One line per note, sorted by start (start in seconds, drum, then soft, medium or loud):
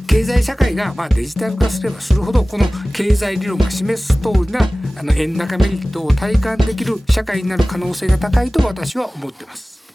0.11 kick loud
0.11 closed hi-hat medium
0.11 muted conga soft
0.11 low conga medium
0.23 closed hi-hat soft
0.23 high conga medium
0.36 kick loud
0.36 closed hi-hat medium
0.36 muted conga soft
0.49 closed hi-hat medium
0.61 kick loud
0.61 snare loud
0.73 high conga medium
0.86 open hi-hat medium
0.86 muted conga soft
0.86 low conga medium
0.99 closed hi-hat soft
1.11 kick loud
1.11 closed hi-hat medium
1.11 muted conga soft
1.24 closed hi-hat soft
1.36 closed hi-hat medium
1.36 muted conga soft
1.36 high conga medium
1.48 closed hi-hat soft
1.48 high conga medium
1.61 kick loud
1.61 snare loud
1.73 closed hi-hat soft
1.73 high conga medium
1.86 snare soft
1.86 open hi-hat medium
1.86 muted conga soft
1.86 low conga medium
1.98 closed hi-hat soft
2.10 kick loud
2.10 closed hi-hat loud
2.10 low conga loud
2.23 closed hi-hat soft
2.23 high conga medium
2.35 kick loud
2.35 closed hi-hat medium
2.35 muted conga soft
2.48 closed hi-hat medium
2.60 kick loud
2.60 snare loud
2.72 closed hi-hat soft
2.72 high conga medium
2.85 open hi-hat medium
2.85 muted conga soft
2.85 low conga medium
2.98 closed hi-hat medium
3.10 kick loud
3.10 closed hi-hat medium
3.22 closed hi-hat soft
3.35 closed hi-hat medium
3.35 muted conga soft
3.35 high conga medium
3.48 closed hi-hat medium
3.48 high conga medium
3.60 kick loud
3.60 snare loud
3.72 closed hi-hat soft
3.72 high conga medium
3.85 open hi-hat medium
3.85 muted conga soft
3.85 low conga medium
3.97 closed hi-hat medium
4.10 kick loud
4.10 closed hi-hat medium
4.10 muted conga soft
4.10 low conga loud
4.22 closed hi-hat soft
4.22 high conga medium
4.35 kick loud
4.35 closed hi-hat medium
4.35 muted conga soft
4.48 closed hi-hat medium
4.60 kick loud
4.60 snare loud
4.60 muted conga soft
4.72 closed hi-hat soft
4.72 high conga medium
4.84 open hi-hat medium
4.84 muted conga soft
4.84 low conga medium
4.98 closed hi-hat medium
5.10 kick loud
5.10 closed hi-hat medium
5.35 closed hi-hat medium
5.35 high conga medium
5.47 closed hi-hat medium
5.47 high conga medium
5.60 kick loud
5.60 snare loud
5.60 muted conga soft
5.72 closed hi-hat soft
5.72 high conga medium
5.84 open hi-hat medium
5.84 muted conga soft
5.84 low conga medium
5.98 closed hi-hat medium
6.10 kick loud
6.10 closed hi-hat medium
6.10 muted conga soft
6.10 low conga medium
6.21 closed hi-hat soft
6.21 high conga medium
6.34 kick loud
6.34 closed hi-hat medium
6.48 closed hi-hat medium
6.59 kick loud
6.59 snare loud
6.59 muted conga soft
6.72 high conga medium
6.84 open hi-hat medium
6.84 muted conga soft
6.84 low conga medium
6.97 closed hi-hat soft
7.09 kick loud
7.09 closed hi-hat medium
7.34 closed hi-hat medium
7.34 high conga medium
7.47 closed hi-hat soft
7.47 high conga medium
7.59 kick loud
7.59 snare loud
7.59 muted conga soft
7.71 closed hi-hat soft
7.71 high conga medium
7.84 snare soft
7.84 open hi-hat medium
7.84 muted conga soft
7.84 low conga medium
7.96 closed hi-hat medium
8.09 kick loud
8.09 closed hi-hat medium
8.09 muted conga soft
8.09 low conga loud
8.21 closed hi-hat soft
8.21 high conga medium
8.33 kick loud
8.33 closed hi-hat medium
8.33 muted conga soft
8.46 closed hi-hat medium
8.59 kick loud
8.59 snare loud
8.59 muted conga soft
8.71 high conga medium
8.83 open hi-hat medium
8.83 muted conga soft
8.83 low conga medium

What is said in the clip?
経済社会がまあデジタル化すればするほどこの経済理論が示す通りなあの円高メリットを体感できる社会になる可能性が高いと私は思ってます。